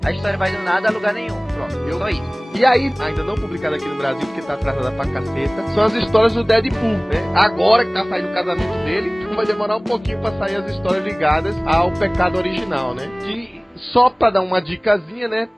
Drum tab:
CC |----------------|----------------|x--------x------|----------------|
HH |xxxxxxxxxxxxxxxx|xxxxxxxxxxxxxxxx|----------------|xxxxxxoxxxxxxxxx|
SD |----o-------o---|----o-----o-o---|o-o------o---o-o|----o-------o---|
BD |o------o--o----o|o-----o-o-o-----|o-o------o------|o-----o-o-o-----|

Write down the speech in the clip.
A história vai do nada a lugar nenhum. Pronto, eu... só isso. E aí, ainda não publicado aqui no Brasil, porque tá atrasada pra caceta, são as histórias do Deadpool, né? Agora que tá saindo o casamento dele, então vai demorar um pouquinho pra sair as histórias ligadas ao pecado original, né? Que, só pra dar uma dicasinha, né?